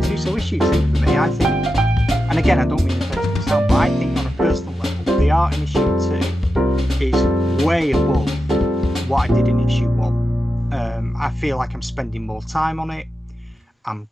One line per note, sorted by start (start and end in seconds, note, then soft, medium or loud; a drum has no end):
0.00 0.37 D#2 medium
0.00 0.21 F3 medium
0.00 0.22 A#3 medium
0.00 0.22 D#4 medium
0.00 0.22 G4 medium
0.00 kick soft
0.00 snare medium
0.00 hi-hat pedal medium
0.25 snare soft
0.38 0.71 F2 medium
0.38 brush sweep soft
0.38 kick soft
0.38 snare soft
0.60 0.71 G3 medium
0.60 0.71 C4 medium
0.60 0.71 F4 medium
0.60 0.71 A4 medium
0.60 snare soft
0.72 1.05 D2 medium
0.72 kick soft
0.72 snare medium
0.72 hi-hat pedal medium
0.95 snare soft
1.06 1.39 A#1 medium
1.06 1.26 D3 medium
1.06 1.27 G3 medium
1.06 1.27 C4 medium
1.06 1.27 F4 medium
1.06 brush sweep soft
1.06 kick soft
1.06 snare soft
1.40 1.74 G1 medium
1.40 1.61 D3 soft
1.40 1.61 G3 soft
1.40 1.61 C4 soft
1.40 1.61 F4 medium
1.40 kick soft
1.40 snare medium
1.40 hi-hat pedal soft
1.45 1.64 G5 medium
1.63 1.76 F5 medium
1.63 snare soft
1.74 2.08 A1 medium
1.74 2.08 G5 medium
1.74 brush sweep soft
1.74 kick soft
1.74 snare soft
1.97 kick medium
2.08 2.42 A#1 medium
2.08 2.42 F5 medium
2.08 kick soft
2.08 snare medium
2.08 hi-hat pedal medium
2.32 snare soft
2.43 2.76 D2 medium
2.43 2.96 C3 soft
2.43 2.96 F3 soft
2.43 2.96 A#3 soft
2.43 2.96 D4 medium
2.43 brush sweep soft
2.43 kick soft
2.43 snare soft
2.77 3.11 F2 medium
2.77 hi-hat pedal medium
2.89 snare medium
3.01 snare medium
3.12 3.46 G2 medium
3.12 high tom medium
3.17 3.46 A#4 medium
3.24 floor tom medium
3.35 floor tom medium
3.47 3.80 G#2 medium
3.47 snare medium
3.47 hi-hat pedal medium
3.51 3.63 D5 medium
3.69 4.13 C3 medium
3.69 4.13 F3 medium
3.69 4.14 A#3 medium
3.69 4.13 D4 medium
3.69 kick medium
3.69 crash medium
3.81 4.34 C2 medium
3.81 brush sweep soft
3.81 kick soft
4.16 snare medium
4.16 hi-hat pedal soft
4.39 4.49 G3 medium
4.39 4.49 C4 medium
4.39 4.49 F4 medium
4.39 4.49 A4 medium
4.39 muted upright bass stroke soft
4.50 5.02 F2 medium
4.50 brush sweep medium
4.50 kick soft
4.84 snare medium
4.84 hi-hat pedal medium
5.06 5.17 G3 medium
5.06 5.17 C4 medium
5.06 5.18 F4 medium
5.06 5.18 C5 medium
5.06 muted upright bass stroke soft
5.06 snare soft
5.18 5.71 D2 medium
5.18 brush sweep soft
5.18 kick soft
5.52 snare medium
5.52 hi-hat pedal soft
5.74 5.86 C3 medium
5.74 6.19 G3 medium
5.74 6.19 C4 medium
5.74 6.19 F4 medium
5.74 6.19 A4 medium
5.74 snare soft
5.86 6.52 F2 medium
5.86 brush sweep soft
5.86 kick soft
6.21 snare medium
6.21 hi-hat pedal medium
6.43 kick soft
6.55 7.20 C2 medium
6.55 6.75 G3 medium
6.55 6.75 C4 medium
6.55 6.76 F4 medium
6.55 6.75 A#4 medium
6.55 brush sweep soft
6.55 kick soft
6.78 snare soft
6.90 snare medium
6.90 hi-hat pedal soft
7.12 7.56 G3 medium
7.12 7.56 C4 medium
7.12 7.56 F4 medium
7.12 7.56 A4 medium
7.12 snare soft
7.24 7.76 F2 medium
7.24 brush sweep soft
7.24 kick soft
7.58 snare medium
7.58 hi-hat pedal medium
7.80 muted upright bass stroke soft
7.80 snare soft
7.93 8.58 D2 medium
7.93 8.13 G3 medium
7.93 8.13 C4 medium
7.93 8.13 F4 medium
7.93 8.13 A4 medium
7.93 brush sweep soft
7.93 kick soft
7.93 snare soft
8.15 kick soft
8.27 snare medium
8.27 hi-hat pedal soft
8.49 8.93 G3 medium
8.49 8.93 C4 medium
8.49 8.93 F4 medium
8.49 8.93 A4 medium
8.49 snare soft
8.61 9.26 F2 medium
8.61 brush sweep soft
8.61 kick soft
8.83 kick soft
8.95 snare medium
8.95 hi-hat pedal medium
9.18 kick soft
9.18 snare soft
9.29 13.50 A#1 medium
9.29 13.54 A#2 medium
9.29 13.54 G3 medium
9.29 13.55 C4 medium
9.29 13.55 D4 medium